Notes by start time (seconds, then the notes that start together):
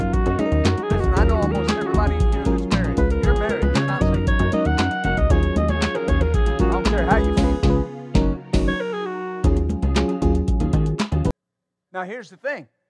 Already playing: F#1 F#3 C#4 D#4 F4 A#4
0.00 muted clean electric guitar stroke, closed hi-hat, low conga
0.13 F#4, muted clean electric guitar stroke, kick, closed hi-hat
0.26 F#2 F#3 A#3 D#4 F#4, closed hi-hat
0.39 F#3 C#4 D#4 G#4, muted clean electric guitar stroke, closed hi-hat, high conga
0.46 A#4
0.52 D#2, muted clean electric guitar stroke, closed hi-hat
0.65 F#2 F#4, snare, clap, closed hi-hat, muted conga
0.78 muted clean electric guitar stroke, closed hi-hat, muted conga
0.83 G#4
0.90 F#1 F#3 A#3 D#4 F#4, closed hi-hat, high conga, low conga
1.00 C#2 F#4, muted clean electric guitar stroke, kick, closed hi-hat
1.16 D#2 D#3 F#3 C#4 F4 G#4 A#4, kick, closed hi-hat, muted conga
1.29 muted clean electric guitar stroke, closed hi-hat
1.34 F#4
1.42 D#2, muted clean electric guitar stroke, closed hi-hat, high conga
1.51 G#4 A#4, closed hi-hat, high conga
1.56 F#3 C#4 F4
1.68 G#4, muted clean electric guitar stroke, snare, clap, closed hi-hat, muted conga
1.81 F#3 C#4 F4 G#4, closed hi-hat, muted conga
1.86 F#4
1.94 D#2 F#3 C#4 F4 G#4, kick, closed hi-hat, low conga
2.03 G#4, muted clean electric guitar stroke, closed hi-hat
2.07 low conga
2.20 A#1, muted clean electric guitar stroke, kick, closed hi-hat
2.32 F#3 C#4 F4 G#4, closed hi-hat, muted conga
2.45 F#3 C#4 F4 G#4 A#4, kick, closed hi-hat, high conga
2.58 muted clean electric guitar stroke, closed hi-hat
2.71 A#1, muted clean electric guitar stroke, snare, clap, closed hi-hat, muted conga
2.84 F#3 C#4 F4 G#4, closed hi-hat, muted conga
2.97 C#2 C#3 G#3 B3 C#4 F4 B4, muted clean electric guitar stroke, kick, closed hi-hat, high conga, low conga
3.10 A#4, muted clean electric guitar stroke, closed hi-hat
3.23 C#2 F3 B3 C#4 G#4, kick, closed hi-hat, muted conga
3.36 muted clean electric guitar stroke, closed hi-hat, muted conga
3.49 A#4, muted clean electric guitar stroke, closed hi-hat, high conga
3.62 C#2 F3 B3 C#4 G#4 B4, closed hi-hat, high conga
3.75 C#3 C#5, muted clean electric guitar stroke, snare, clap, closed hi-hat
3.88 F3 B3 C#4 G#4, closed hi-hat, muted conga
4.01 F#1 F#3 A#3 C#4 D#4 F#4 A#4 D#5, kick, closed hi-hat, low conga
4.14 A#4, muted clean electric guitar stroke, closed hi-hat, low conga
4.27 C#5, muted clean electric guitar stroke, kick, closed hi-hat, muted conga
4.39 F#2 F#3 A#3 D#4 F#4, closed hi-hat, muted conga
4.52 F#3 A#3 C#4 D#4 F#4 A#4 D#5, closed hi-hat, high conga
4.65 D#2 F#5, muted clean electric guitar stroke, closed hi-hat
4.78 F#2, snare, clap, closed hi-hat, muted conga
4.91 muted clean electric guitar stroke, closed hi-hat
5.04 F#1 F#3 A#3 D#4 F#4 F#5, closed hi-hat, high conga, low conga
5.17 C#2 D#5, muted clean electric guitar stroke, kick, closed hi-hat
5.30 D#2 D#3 F#3 C#4 F4 G#4 C#5, kick, closed hi-hat, muted conga
5.43 muted clean electric guitar stroke, closed hi-hat, muted conga
5.56 D#2 D#5, muted clean electric guitar stroke, closed hi-hat, high conga
5.68 F#3 C#4 F4 G#4 C#5, closed hi-hat, high conga
5.82 muted clean electric guitar stroke, snare, clap, closed hi-hat, muted conga
5.95 F#3 C#4 F4 G#4 A#4, closed hi-hat
6.07 D#2 F#3 C#4 F4 G#4 C#5, kick, closed hi-hat, low conga
6.20 A#4, muted clean electric guitar stroke, closed hi-hat, low conga
6.33 A#1 G#4, muted clean electric guitar stroke, kick, closed hi-hat, muted conga
6.46 F#3 C#4 F4 G#4, closed hi-hat, muted conga
6.59 F#3 C#4 F4 F#4 G#4 A#4, kick, closed hi-hat, high conga
6.72 A#4, muted clean electric guitar stroke, closed hi-hat
6.85 A#1 G#4, muted clean electric guitar stroke, snare, clap, closed hi-hat, muted conga
6.98 F#3 C#4 F4 G#4, closed hi-hat, muted conga
7.11 C#2 C#3 G#3 B3 C#4 F4 A#4, muted clean electric guitar stroke, kick, closed hi-hat, high conga, low conga
7.18 B4
7.24 muted clean electric guitar stroke, closed hi-hat
7.37 C#2 F3 G#3 B3 C#4 F4 G#4, kick, snare, crash
7.44 B4
7.63 C#2 F3 G#3 B3 C#4 F4 G#4, kick, snare
7.70 B4
8.14 F#1 D#3 F#3 A#3 C#4 D#4 F#4 A#4, kick, snare
8.53 F#1 D#3 F#3 A#3 C#4 D#4 F#4, kick, snare, crash
8.68 C#5
8.80 A#4
8.93 G#4
9.06 F#4
9.44 D#2 F#3 C#4 F4 G#4, kick, closed hi-hat
9.57 muted clean electric guitar stroke, closed hi-hat, muted conga
9.69 muted clean electric guitar stroke, closed hi-hat, high conga
9.82 C#2 F#3 C#4 F4 G#4, closed hi-hat, high conga
9.96 F#3 C#4 F4 G#4, snare, clap, closed hi-hat, muted conga
10.08 F#3 C#4 F4 G#4, closed hi-hat
10.21 D#2 F#3 C#4 F4 G#4, kick, closed hi-hat, low conga
10.34 muted clean electric guitar stroke, closed hi-hat
10.47 muted clean electric guitar stroke, kick, closed hi-hat, muted conga
10.60 D#2 F#3 C#4 F4 G#4, closed hi-hat, muted conga
10.73 D#3 F#3 C#4 F4 G#4, kick, closed hi-hat, high conga
10.86 muted clean electric guitar stroke, closed hi-hat
10.99 muted clean electric guitar stroke, snare, clap, closed hi-hat, muted conga
11.12 D#2 F#3 C#4 F4 G#4, closed hi-hat, muted conga
11.25 C#2 G#3 C#4 E4 B4, muted clean electric guitar stroke, kick, closed hi-hat, low conga